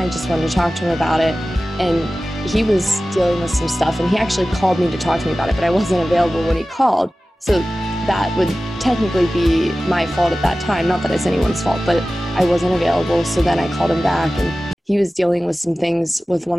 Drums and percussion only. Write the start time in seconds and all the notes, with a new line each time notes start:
0.23 closed hi-hat
0.57 kick, snare, closed hi-hat
0.90 closed hi-hat
1.23 closed hi-hat
1.56 kick, closed hi-hat
1.89 closed hi-hat
2.22 closed hi-hat
2.55 kick, snare, closed hi-hat
2.88 closed hi-hat
3.21 closed hi-hat
3.53 kick, closed hi-hat
3.87 closed hi-hat
4.20 closed hi-hat
4.52 kick, snare, closed hi-hat
4.85 closed hi-hat
5.18 closed hi-hat
5.51 kick, closed hi-hat
5.85 closed hi-hat
6.18 closed hi-hat
6.50 kick, crash
7.48 kick, crash, shaker
7.83 ride
8.15 ride
8.47 snare, ride, shaker
8.82 ride
9.14 ride
9.45 kick, ride, shaker
9.79 ride
10.11 ride
10.44 kick, snare, ride, shaker
10.77 ride
11.09 ride
11.42 kick, crash, shaker
11.74 ride
12.08 ride
12.40 snare, ride, shaker
12.72 ride
13.06 ride
13.39 kick, ride, shaker
13.72 ride
14.05 ride
14.23 shaker
14.38 kick, snare, shaker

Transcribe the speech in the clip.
I just wanted to talk to him about it. And he was dealing with some stuff, and he actually called me to talk to me about it, but I wasn't available when he called. So that would technically be my fault at that time. Not that it's anyone's fault, but I wasn't available. So then I called him back, and he was dealing with some things with one